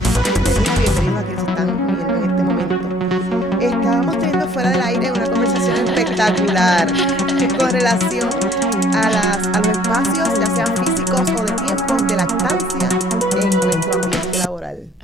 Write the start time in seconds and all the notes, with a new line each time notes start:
Already playing: F#3 B3
0.05 A#1 F#3 A#3, open hi-hat, ride
0.15 A#1 B4, closed hi-hat
0.25 G3, snare, closed hi-hat
0.35 F#1, closed hi-hat, high tom
0.46 F#1 F#3, open hi-hat, high tom, ride
0.56 F#1 F#3, closed hi-hat, mid tom
0.66 E3, snare, closed hi-hat
0.76 F#1, closed hi-hat
0.86 F#1 G4, mid tom, open hi-hat, ride
0.97 F#1 F#3, closed hi-hat, mid tom
1.07 F#3 C#4 E4, crash
1.17 F#3
1.27 F#3, closed hi-hat
1.37 F#3, closed hi-hat
1.48 F#3 E4, closed hi-hat
1.58 F#3, closed hi-hat
1.68 F#3 A#3, closed hi-hat
1.78 C#4, closed hi-hat
1.88 G3, closed hi-hat
1.99 closed hi-hat
2.09 A#3, closed hi-hat
2.19 F#3, closed hi-hat
2.29 closed hi-hat
2.39 E3, closed hi-hat
2.50 A#3, closed hi-hat
2.60 F#3, closed hi-hat
2.70 F#3 F#4, closed hi-hat
2.80 F#3, closed hi-hat
2.90 F#3, closed hi-hat
3.01 F#3, closed hi-hat
3.11 F#3 F#4, closed hi-hat
3.21 F#3, closed hi-hat
3.31 F#3 A#3, closed hi-hat
3.41 C#4, closed hi-hat
3.52 G3, closed hi-hat
3.62 closed hi-hat
3.72 A#3, closed hi-hat
3.82 F#3, closed hi-hat
3.93 closed hi-hat
4.03 E3, closed hi-hat
4.13 A#3, closed hi-hat
4.23 F#3, closed hi-hat
4.33 F#3 F#4, closed hi-hat
4.43 F#3, closed hi-hat
4.54 F#3, closed hi-hat
4.64 F#3, closed hi-hat
4.74 F#3 F#4, closed hi-hat
4.84 F#3, closed hi-hat
4.95 F#3 A#3, closed hi-hat
5.05 C#4, closed hi-hat
5.15 G3, closed hi-hat
5.25 closed hi-hat
5.35 A#3, closed hi-hat
5.46 F#3, closed hi-hat
5.56 closed hi-hat
5.66 E3, closed hi-hat
5.76 A#3, closed hi-hat
5.86 F#3, closed hi-hat
5.97 F#3 E4, closed hi-hat
6.07 F#3, closed hi-hat
6.17 F#3, closed hi-hat
6.27 F#3, closed hi-hat
6.37 F#3 C#4, closed hi-hat
6.48 F#3, closed hi-hat
6.58 F#3 A#3, closed hi-hat
6.68 C#4, closed hi-hat
6.78 G3, closed hi-hat
6.88 closed hi-hat
6.99 F#4, closed hi-hat
7.09 C#4, closed hi-hat
7.19 G3, closed hi-hat
7.29 closed hi-hat
7.39 F#3, closed hi-hat
7.50 G3, closed hi-hat
7.60 F#3 C#4 E4, closed hi-hat
7.70 F#3, closed hi-hat
7.80 F#3, closed hi-hat
7.90 F#3, closed hi-hat
8.01 F#3 E4, closed hi-hat
8.11 F#3, closed hi-hat
8.21 F#3 A#3, closed hi-hat
8.31 C#4, closed hi-hat
8.41 G3, closed hi-hat
8.52 closed hi-hat
8.62 A#3, closed hi-hat
8.72 F#3, closed hi-hat
8.82 closed hi-hat
8.92 E3, closed hi-hat
9.03 A#3, closed hi-hat
9.13 F#3, closed hi-hat
9.23 F#3 F#4, closed hi-hat
9.33 F#3, closed hi-hat
9.43 F#3, closed hi-hat
9.54 F#3, closed hi-hat
9.64 F#3 F#4, closed hi-hat
9.74 F#3, closed hi-hat
9.84 F#3 A#3, closed hi-hat
9.95 C#4, closed hi-hat
10.05 G3, closed hi-hat
10.15 closed hi-hat
10.25 A#3, closed hi-hat
10.35 F#3, closed hi-hat
10.46 closed hi-hat
10.56 E3, closed hi-hat
10.66 A#3, closed hi-hat
10.76 F#3, closed hi-hat
10.86 F#3 E4, closed hi-hat
10.97 F#3, closed hi-hat
11.07 F#3, closed hi-hat
11.17 F#3, closed hi-hat
11.27 F#3 E4, closed hi-hat
11.37 F#3, closed hi-hat
11.47 F#3 A#3, closed hi-hat
11.58 C#4, closed hi-hat
11.68 G3, closed hi-hat
11.78 closed hi-hat
11.88 A#3, closed hi-hat
11.99 F#3, closed hi-hat
12.09 closed hi-hat
12.19 E3, closed hi-hat
12.29 A#3, closed hi-hat
12.39 F#3, closed hi-hat
12.50 F#3 F#4, closed hi-hat
12.60 F#3, closed hi-hat
12.70 F#3, closed hi-hat
12.80 F#3, closed hi-hat
12.90 F#3 F#4, closed hi-hat
13.01 F#3, closed hi-hat
13.11 F#3 A#3, closed hi-hat
13.21 B4, closed hi-hat
13.31 G3, closed hi-hat
13.42 closed hi-hat
13.52 F#3, closed hi-hat
13.62 F#3, closed hi-hat
13.72 E3, closed hi-hat
13.82 closed hi-hat
13.93 G4, closed hi-hat
14.03 F#3, closed hi-hat
14.13 F#3 E4, kick, snare, closed hi-hat
14.23 F#3, closed hi-hat
14.33 F#3, open hi-hat